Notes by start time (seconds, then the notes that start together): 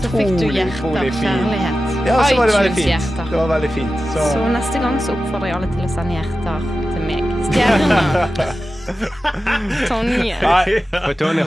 0.03 C2 A#3 D#4 G4 G5 D#6 E6
2.83 C2 A#3 D#4 G4 G5
5.64 F1 F2 G#3 F4 G4 G5
8.46 F1